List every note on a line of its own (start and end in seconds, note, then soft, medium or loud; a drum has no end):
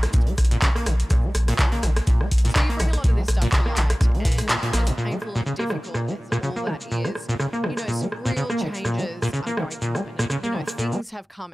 0.03 cross-stick medium
0.03 snare soft
0.03 closed hi-hat medium
0.13 0.29 A#2 medium
0.13 kick loud
0.13 closed hi-hat medium
0.13 shaker loud
0.27 0.33 A#3 loud
0.27 closed hi-hat soft
0.38 0.55 A#1 loud
0.38 kick medium
0.38 cross-stick medium
0.38 open hi-hat loud
0.38 shaker medium
0.45 closed hi-hat medium
0.51 0.57 A#2 loud
0.51 closed hi-hat medium
0.62 0.69 C#3 medium
0.62 kick loud
0.62 snare loud
0.62 clap loud
0.62 closed hi-hat medium
0.62 shaker medium
0.76 0.88 A#3 medium
0.76 cross-stick medium
0.76 closed hi-hat medium
0.86 1.03 A#1 medium
0.86 0.94 C#3 medium
0.86 cross-stick medium
0.86 open hi-hat medium
0.86 shaker medium
1.00 closed hi-hat medium
1.10 1.25 A#2 medium
1.10 kick loud
1.10 cross-stick medium
1.10 closed hi-hat medium
1.10 shaker loud
1.24 1.30 A#3 loud
1.35 1.52 A#1 loud
1.35 cross-stick medium
1.35 open hi-hat loud
1.35 shaker medium
1.48 1.54 A#2 loud
1.48 cross-stick medium
1.48 closed hi-hat soft
1.48 closed hi-hat medium
1.59 1.66 C#3 medium
1.59 kick loud
1.59 snare loud
1.59 clap loud
1.59 closed hi-hat medium
1.59 shaker medium
1.72 1.85 A#3 medium
1.72 closed hi-hat soft
1.83 2.00 A#1 loud
1.83 1.90 C#3 medium
1.83 cross-stick medium
1.83 open hi-hat medium
1.83 shaker medium
1.96 cross-stick medium
1.96 snare soft
1.96 closed hi-hat medium
2.07 2.22 A#2 medium
2.07 kick loud
2.07 closed hi-hat medium
2.07 shaker medium
2.21 2.27 A#3 loud
2.21 cross-stick medium
2.31 2.48 A#1 loud
2.31 kick medium
2.31 open hi-hat loud
2.31 shaker medium
2.38 closed hi-hat medium
2.44 2.51 A#2 loud
2.44 snare soft
2.44 closed hi-hat medium
2.56 2.63 C#3 medium
2.56 kick loud
2.56 cross-stick medium
2.56 snare loud
2.56 clap loud
2.56 closed hi-hat medium
2.56 shaker loud
2.69 2.81 A#3 medium
2.69 closed hi-hat soft
2.79 2.97 A#1 medium
2.79 2.87 C#3 medium
2.79 cross-stick medium
2.79 open hi-hat medium
2.79 shaker medium
2.93 cross-stick medium
2.93 closed hi-hat medium
3.04 3.19 A#2 medium
3.04 kick loud
3.04 closed hi-hat medium
3.04 shaker medium
3.17 3.23 A#3 loud
3.28 3.45 A#1 loud
3.28 cross-stick medium
3.28 open hi-hat loud
3.28 shaker medium
3.42 3.48 A#2 loud
3.42 closed hi-hat medium
3.52 3.60 C#3 medium
3.52 kick loud
3.52 snare loud
3.52 clap loud
3.52 closed hi-hat medium
3.52 shaker medium
3.66 3.78 A#3 medium
3.66 cross-stick medium
3.77 3.94 A#1 loud
3.77 3.84 C#3 medium
3.77 clap medium
3.77 open hi-hat medium
3.77 shaker medium
3.90 cross-stick medium
3.90 closed hi-hat medium
4.01 4.16 A#2 medium
4.01 kick loud
4.01 cross-stick medium
4.01 closed hi-hat medium
4.01 shaker medium
4.14 4.40 A#3 loud
4.14 closed hi-hat soft
4.25 4.42 A#2 medium
4.25 kick medium
4.25 snare loud
4.25 open hi-hat loud
4.25 shaker medium
4.32 closed hi-hat medium
4.38 4.47 G#3 medium
4.38 cross-stick medium
4.38 closed hi-hat soft
4.38 closed hi-hat medium
4.49 4.57 A#2 medium
4.49 snare loud
4.49 clap loud
4.49 closed hi-hat medium
4.49 shaker medium
4.63 4.71 A#2 medium
4.63 closed hi-hat soft
4.73 4.90 A#1 medium
4.73 4.88 A#3 medium
4.73 cross-stick medium
4.73 snare loud
4.73 open hi-hat medium
4.73 shaker medium
4.87 4.93 G#2 loud
4.87 closed hi-hat medium
4.98 5.12 A#2 medium
4.98 shaker medium
5.11 5.17 A#3 medium
5.11 shaker soft
5.22 cross-stick medium
5.35 5.41 A#2 loud
5.35 shaker medium
5.46 5.53 C#3 medium
5.46 shaker medium
5.59 5.72 A#3 medium
5.59 cross-stick medium
5.59 shaker soft
5.70 5.78 C#3 medium
5.70 cross-stick medium
5.84 shaker medium
5.94 6.09 A#2 medium
5.94 cross-stick medium
5.94 shaker medium
6.08 6.14 A#3 loud
6.08 shaker soft
6.32 6.38 A#2 loud
6.32 cross-stick medium
6.32 shaker medium
6.43 6.50 C#3 medium
6.43 shaker medium
6.56 6.68 A#3 medium
6.56 shaker soft
6.67 6.74 C#3 medium
6.67 cross-stick medium
6.81 shaker medium
6.91 7.06 A#2 medium
6.91 shaker medium
7.04 7.10 A#3 loud
7.04 cross-stick medium
7.04 shaker soft
7.15 cross-stick medium
7.29 7.35 A#2 loud
7.29 shaker medium
7.39 7.47 C#3 medium
7.39 cross-stick medium
7.39 shaker medium
7.53 7.65 A#3 medium
7.53 shaker soft
7.64 7.71 C#3 medium
7.64 cross-stick medium
7.77 cross-stick medium
7.77 shaker medium
7.88 8.03 A#2 medium
7.88 shaker medium
8.01 8.07 A#3 loud
8.01 shaker soft
8.12 cross-stick medium
8.25 8.31 A#2 loud
8.25 shaker medium
8.36 8.44 C#3 medium
8.36 shaker medium
8.50 8.62 A#3 medium
8.50 cross-stick medium
8.50 shaker soft
8.60 8.68 C#3 medium
8.74 shaker medium
8.85 9.00 A#2 medium
8.85 cross-stick medium
8.85 shaker soft
8.98 9.04 A#3 medium
8.98 shaker soft
9.22 9.28 A#2 loud
9.22 cross-stick medium
9.22 shaker medium
9.33 9.40 C#3 medium
9.33 shaker medium
9.46 9.59 A#3 medium
9.46 shaker soft
9.57 9.65 C#3 medium
9.57 cross-stick medium
9.71 shaker medium
9.82 9.96 A#2 medium
9.82 shaker medium
9.95 10.01 A#3 loud
9.95 cross-stick medium
9.95 shaker soft
10.19 10.25 A#2 loud
10.19 cross-stick medium
10.19 shaker medium
10.30 10.37 C#3 medium
10.30 cross-stick medium
10.30 shaker medium
10.43 10.56 A#3 medium
10.43 shaker soft
10.54 10.61 C#3 medium
10.67 cross-stick medium
10.67 shaker medium
10.78 10.93 A#2 medium
10.78 shaker medium
10.92 10.98 A#3 loud
10.92 shaker soft